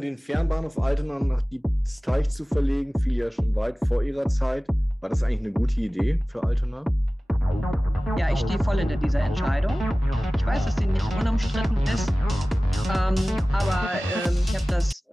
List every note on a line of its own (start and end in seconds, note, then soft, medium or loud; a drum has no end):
0.34 kick loud
0.34 closed hi-hat medium
0.56 closed hi-hat medium
0.67 closed hi-hat medium
0.77 kick loud
0.77 closed hi-hat medium
0.99 closed hi-hat loud
1.11 closed hi-hat medium
1.21 kick loud
1.21 closed hi-hat medium
1.43 closed hi-hat medium
1.54 closed hi-hat medium
1.64 kick loud
1.64 closed hi-hat medium
1.86 closed hi-hat medium
1.98 closed hi-hat medium
2.08 kick loud
2.08 closed hi-hat medium
2.30 closed hi-hat loud
2.41 closed hi-hat medium
2.51 kick loud
2.51 closed hi-hat medium
2.73 closed hi-hat medium
2.85 closed hi-hat medium
2.95 kick loud
2.95 closed hi-hat medium
3.17 closed hi-hat medium
3.28 closed hi-hat medium
3.38 kick loud
3.38 closed hi-hat medium
3.60 closed hi-hat medium
3.71 closed hi-hat medium
3.82 kick loud
3.82 closed hi-hat medium
4.04 closed hi-hat medium
4.15 closed hi-hat medium
4.25 kick loud
4.25 closed hi-hat medium
4.47 closed hi-hat medium
4.58 closed hi-hat medium
4.69 kick loud
4.69 closed hi-hat medium
4.91 closed hi-hat medium
5.02 closed hi-hat medium
5.12 kick loud
5.12 closed hi-hat medium
5.34 closed hi-hat medium
5.46 closed hi-hat medium
5.56 kick loud
5.56 closed hi-hat medium
5.78 closed hi-hat medium
5.89 closed hi-hat medium
5.99 kick loud
5.99 closed hi-hat medium
6.21 closed hi-hat medium
6.32 closed hi-hat medium
6.43 kick loud
6.43 closed hi-hat medium
6.64 closed hi-hat medium
6.76 closed hi-hat medium
6.86 kick loud
6.86 closed hi-hat medium
7.08 closed hi-hat medium
7.19 closed hi-hat medium
7.30 7.36 F#2 loud
7.30 kick loud
7.30 closed hi-hat medium
7.41 7.51 F#1 medium
7.41 7.53 F#2 loud
7.51 7.62 F#1 loud
7.51 7.61 A2 loud
7.51 open hi-hat loud
7.63 7.73 F#1 medium
7.63 7.71 F#3 medium
7.63 closed hi-hat medium
7.73 7.79 F#2 loud
7.73 kick loud
7.73 closed hi-hat medium
7.84 7.94 F#1 medium
7.84 7.88 F#2 medium
7.95 8.06 F#1 medium
7.95 7.99 F#2 medium
7.95 open hi-hat loud
8.06 8.16 F#1 medium
8.06 8.18 A3 loud
8.06 closed hi-hat medium
8.16 8.23 E2 loud
8.16 kick loud
8.16 closed hi-hat medium
8.28 8.38 F#1 medium
8.28 8.40 C#3 medium
8.38 8.49 F#1 loud
8.38 8.48 A2 loud
8.38 open hi-hat loud
8.49 8.60 F#1 medium
8.49 8.55 F#3 loud
8.49 closed hi-hat medium
8.60 8.73 F#2 loud
8.60 kick loud
8.60 closed hi-hat medium
8.71 8.81 F#1 medium
8.71 8.83 A3 medium
8.82 8.92 F#1 loud
8.82 8.94 F#2 loud
8.82 open hi-hat loud
8.93 8.96 F#1 medium
8.93 9.03 F#1 medium
8.93 closed hi-hat medium
9.03 9.10 F#2 loud
9.03 kick loud
9.03 closed hi-hat medium
9.15 9.25 F#1 medium
9.15 9.27 F#2 loud
9.25 9.36 F#1 loud
9.25 9.35 A2 loud
9.25 open hi-hat loud
9.36 9.47 F#1 medium
9.36 9.45 F#3 medium
9.36 closed hi-hat medium
9.47 9.53 F#2 loud
9.47 kick loud
9.47 closed hi-hat medium
9.58 9.68 F#1 medium
9.58 9.62 F#2 medium
9.69 9.80 F#1 loud
9.69 9.72 F#2 medium
9.69 open hi-hat loud
9.80 9.90 F#1 medium
9.80 9.92 A3 loud
9.80 closed hi-hat medium
9.90 9.97 E2 loud
9.90 kick loud
9.90 closed hi-hat medium
10.02 10.12 F#1 medium
10.02 10.14 C#3 medium
10.12 10.23 F#1 loud
10.12 10.22 A2 loud
10.12 open hi-hat medium
10.23 10.34 F#1 medium
10.23 10.29 F#3 loud
10.23 closed hi-hat medium
10.34 10.47 F#2 loud
10.34 kick loud
10.34 closed hi-hat medium
10.45 10.55 F#1 medium
10.45 10.57 A3 medium
10.56 10.67 F#1 loud
10.56 10.69 F#2 loud
10.56 open hi-hat loud
10.67 10.71 F#1 medium
10.67 10.77 F#1 medium
10.67 closed hi-hat medium
10.77 10.84 F#2 loud
10.77 kick loud
10.77 closed hi-hat medium
10.89 10.99 F#1 medium
10.89 11.01 F#2 loud
10.99 11.10 F#1 loud
10.99 11.09 A2 loud
10.99 open hi-hat loud
11.11 11.21 F#1 medium
11.11 11.19 F#3 medium
11.11 closed hi-hat medium
11.21 11.27 F#2 loud
11.21 kick loud
11.21 closed hi-hat medium
11.32 11.42 F#1 medium
11.32 11.36 F#2 medium
11.43 11.53 F#1 medium
11.43 11.46 F#2 medium
11.43 open hi-hat loud
11.54 11.64 F#1 medium
11.54 11.66 A3 loud
11.54 closed hi-hat medium
11.64 11.71 E2 loud
11.64 kick loud
11.64 closed hi-hat medium
11.76 11.86 F#1 medium
11.76 11.88 C#3 medium
11.86 11.97 F#1 loud
11.86 11.96 A2 loud
11.86 open hi-hat medium
11.98 12.08 F#1 medium
11.98 12.03 F#3 loud
11.98 closed hi-hat medium
12.08 12.21 F#2 loud
12.08 kick loud
12.08 closed hi-hat medium
12.19 12.29 F#1 medium
12.19 12.31 A3 medium
12.30 12.41 F#1 loud
12.30 12.43 F#2 loud
12.30 open hi-hat loud
12.41 12.51 F#1 medium
12.41 12.45 F#1 medium
12.41 closed hi-hat medium
12.51 12.58 F#2 loud
12.51 kick loud
12.51 closed hi-hat medium
12.63 12.73 F#1 medium
12.63 12.75 F#2 loud
12.73 12.84 F#1 loud
12.73 12.83 A2 loud
12.73 open hi-hat loud
12.85 12.95 F#1 medium
12.85 12.93 F#3 medium
12.85 closed hi-hat medium
12.95 13.01 F#2 loud
12.95 kick loud
12.95 closed hi-hat medium
13.06 13.16 F#1 medium
13.06 13.10 F#2 medium
13.16 13.27 F#1 loud
13.16 13.20 F#2 medium
13.16 open hi-hat loud
13.28 13.38 F#1 medium
13.28 13.40 A3 loud
13.28 closed hi-hat medium
13.38 13.45 E2 loud
13.38 kick loud
13.38 closed hi-hat medium
13.38 reverse cymbal medium
13.50 13.59 F#1 medium
13.50 13.55 C#3 medium
13.60 13.71 F#1 medium
13.60 13.73 G2 loud
13.60 open hi-hat loud
13.71 13.82 F#1 medium
13.71 13.77 F#2 loud
13.71 closed hi-hat medium
13.82 13.86 A3 medium
13.93 13.97 F#3 loud
14.03 14.10 F#2 medium
14.15 14.18 A3 loud
14.25 kick loud
14.25 closed hi-hat loud
14.25 crash medium
14.37 14.46 F#1 medium
14.37 closed hi-hat medium
14.47 14.58 F#1 loud
14.47 open hi-hat loud
14.58 14.69 F#1 medium
14.58 closed hi-hat medium
14.69 kick loud
14.69 closed hi-hat medium
14.80 14.90 F#1 medium
14.80 closed hi-hat medium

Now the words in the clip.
den Fernbahnhof Altona nach Diebsteich zu verlegen, fiel ja schon weit vor Ihrer Zeit. War das eigentlich eine gute Idee für Altona? Ja, ich stehe voll hinter dieser Entscheidung. Ich weiß, dass sie nicht unumstritten ist, ähm, aber ähm, ich habe das